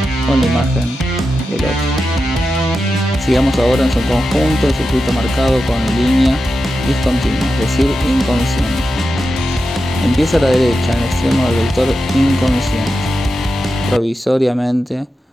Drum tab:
CC |xxxxxxxx|xxxxxxx-|--------|--------|
HH |--------|--------|oooooooo|oooooooo|
SD |--o---o-|--o---oo|--o---o-|--o---o-|
BD |o----o--|o--oo---|oo--oo--|oo--oo--|

CC |--------|--------|x-------|--------|
HH |oooooooo|oooooo--|-ooooooo|oooooooo|
SD |--o---o-|--o---oo|--o---o-|--o---o-|
BD |oo--oo--|oo--oo--|-o--oo--|oo--oo--|

CC |--------|
HH |oooooooo|
SD |--o---o-|
BD |oo--oo--|